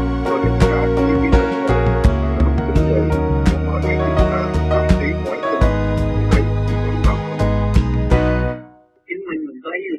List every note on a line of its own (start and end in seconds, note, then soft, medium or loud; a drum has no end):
0.00 0.22 A#1 medium
0.00 0.58 A#2 medium
0.00 0.15 A#3 medium
0.00 0.60 A#3 medium
0.00 0.16 C#4 medium
0.00 0.26 C#4 medium
0.00 0.16 F#4 medium
0.00 0.26 F#4 medium
0.00 0.16 A#4 loud
0.00 0.24 A#4 medium
0.00 2.73 A#4 medium
0.00 2.72 C#5 medium
0.00 2.72 F#5 medium
0.00 2.72 C#6 medium
0.25 0.56 A#3 medium
0.25 0.56 C#4 medium
0.25 0.60 C#4 soft
0.25 0.56 F#4 medium
0.25 0.61 F#4 soft
0.25 0.61 A#4 medium
0.25 0.56 A#4 medium
0.25 closed hi-hat medium
0.44 1.47 A#1 loud
0.60 0.97 A#3 medium
0.60 0.92 A#3 medium
0.60 0.97 C#4 medium
0.60 0.92 C#4 medium
0.60 0.92 F#4 medium
0.60 0.97 F#4 medium
0.60 0.92 A#4 loud
0.60 0.95 A#4 medium
0.60 kick loud
0.60 snare loud
0.60 clap medium
0.60 closed hi-hat medium
0.97 1.28 A#3 medium
0.97 1.28 C#4 medium
0.97 1.32 C#4 soft
0.97 1.28 F#4 medium
0.97 1.32 F#4 soft
0.97 1.33 A#4 medium
0.97 1.28 A#4 medium
0.97 closed hi-hat medium
1.15 floor tom medium
1.32 1.63 A#3 loud
1.32 2.03 A#3 medium
1.32 1.63 C#4 loud
1.32 2.03 C#4 medium
1.32 1.63 F#4 loud
1.32 2.05 F#4 loud
1.32 1.64 A#4 loud
1.32 2.06 A#4 medium
1.32 kick loud
1.32 snare medium
1.51 snare soft
1.68 2.02 A#1 medium
1.68 1.99 A#3 medium
1.68 1.99 C#4 medium
1.68 1.99 F#4 medium
1.68 1.99 G#4 loud
1.68 clap medium
1.86 high tom medium
2.04 2.38 C#2 medium
2.04 2.76 A#3 medium
2.04 2.76 C#4 medium
2.04 2.22 E4 medium
2.04 2.77 F#4 medium
2.04 2.77 A#4 medium
2.04 2.22 C#5 medium
2.04 kick loud
2.04 clap medium
2.04 mid tom medium
2.22 2.57 G#4 medium
2.22 2.56 E5 medium
2.40 2.73 C#2 medium
2.40 floor tom loud
2.58 2.92 A#4 medium
2.58 2.92 F#5 medium
2.58 floor tom medium
2.75 3.26 D#2 medium
2.75 4.18 D#3 medium
2.75 3.23 F#3 soft
2.75 3.83 F#3 medium
2.75 3.23 A#3 soft
2.75 3.24 D#4 medium
2.75 3.85 D#4 medium
2.75 3.83 F#4 medium
2.75 5.58 A#4 medium
2.75 3.82 A#4 medium
2.75 8.07 D#5 medium
2.75 5.58 F#5 medium
2.75 8.07 D#6 medium
2.75 kick medium
2.75 closed hi-hat medium
3.10 3.97 C#4 medium
3.10 4.03 A#4 medium
3.10 closed hi-hat medium
3.10 floor tom medium
3.29 3.46 C#2 medium
3.46 4.50 D#2 medium
3.46 kick loud
3.46 snare loud
3.46 clap medium
3.46 closed hi-hat medium
3.82 4.15 F#3 soft
3.82 4.15 A#3 soft
3.82 4.15 D#4 soft
3.82 4.18 D#4 soft
3.82 4.19 F#4 soft
3.82 4.19 A#4 soft
3.82 closed hi-hat medium
3.99 4.18 E4 medium
3.99 4.19 C#5 medium
4.17 4.54 D#3 medium
4.17 4.55 F#3 medium
4.17 4.55 D#4 medium
4.17 4.69 F#4 medium
4.17 4.54 F#4 medium
4.17 4.53 A#4 medium
4.17 4.69 D#5 loud
4.17 kick loud
4.17 closed hi-hat medium
4.54 5.22 D#2 medium
4.54 4.89 D#4 soft
4.54 4.90 F#4 medium
4.54 4.90 A#4 medium
4.54 clap medium
4.54 closed hi-hat medium
4.71 5.40 F#4 medium
4.71 5.45 D#5 loud
4.90 5.26 F#3 medium
4.90 5.26 D#4 medium
4.90 5.25 F#4 medium
4.90 5.24 A#4 medium
4.90 kick loud
4.90 snare loud
4.90 clap medium
4.90 closed hi-hat medium
5.25 5.61 D#4 soft
5.25 5.62 F#4 soft
5.25 5.61 A#4 medium
5.25 snare soft
5.25 closed hi-hat medium
5.43 5.61 E4 medium
5.43 5.62 C#5 medium
5.61 6.11 G#1 medium
5.61 6.68 G#2 medium
5.61 7.04 D#3 medium
5.61 6.09 G#3 medium
5.61 6.69 G#3 medium
5.61 6.69 B3 medium
5.61 6.09 B3 soft
5.61 6.69 D#4 medium
5.61 7.38 D#4 medium
5.61 6.67 G#4 medium
5.61 7.72 B4 medium
5.61 8.09 B4 medium
5.61 8.09 G#5 medium
5.61 kick loud
5.61 closed hi-hat medium
5.97 closed hi-hat medium
5.97 floor tom medium
6.15 7.18 G#1 medium
6.32 kick loud
6.32 snare loud
6.32 clap medium
6.32 closed hi-hat medium
6.68 7.04 G#3 soft
6.68 7.04 B3 medium
6.68 7.04 D#4 medium
6.68 7.04 G#4 medium
6.68 closed hi-hat medium
7.04 7.40 G#2 medium
7.04 7.40 D#3 medium
7.04 7.40 G#3 medium
7.04 7.40 B3 medium
7.04 7.39 D#4 medium
7.04 7.38 G#4 loud
7.04 kick loud
7.04 closed hi-hat medium
7.39 7.73 G#1 medium
7.39 7.72 G#3 medium
7.39 7.74 G#3 soft
7.39 7.72 B3 soft
7.39 7.75 B3 medium
7.39 7.72 D#4 medium
7.39 7.76 D#4 medium
7.39 7.76 G#4 medium
7.39 clap medium
7.39 closed hi-hat medium
7.75 8.09 B1 medium
7.75 8.11 G#3 medium
7.75 8.11 B3 medium
7.75 8.11 D#4 medium
7.75 8.13 G#4 medium
7.75 kick loud
7.75 snare medium
7.75 clap medium
7.94 high tom medium
8.11 8.45 B1 medium
8.11 8.40 B2 medium
8.11 8.40 D#3 medium
8.11 8.40 F#3 medium
8.11 8.45 B3 medium
8.11 8.41 B3 medium
8.11 8.44 D#4 medium
8.11 8.45 D#4 medium
8.11 8.41 D#4 medium
8.11 8.45 F#4 medium
8.11 8.45 B4 medium
8.11 8.41 B4 medium
8.11 8.44 F#5 medium
8.11 kick loud
8.11 clap medium
8.11 crash medium